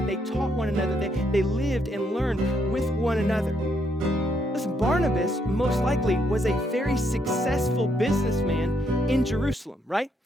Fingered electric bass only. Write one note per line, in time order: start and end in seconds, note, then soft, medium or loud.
0.34 1.01 D2 medium
1.16 1.82 C2 medium
2.20 2.35 C2 medium
2.39 2.72 C2 medium
2.79 4.37 D#2 medium
4.81 5.15 B1 loud
5.45 5.60 B1 loud
5.64 5.97 B1 medium
6.04 6.56 B1 loud
6.86 7.19 B1 loud
7.48 7.63 D2 medium
7.66 8.00 B2 medium
8.08 8.41 G1 medium
8.48 8.81 G1 loud
8.88 9.22 B1 medium
9.30 9.54 G1 medium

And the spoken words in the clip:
They taught one another, they, they lived and learned with one another. Listen, Barnabas most likely was a very successful businessman in Jerusalem, right?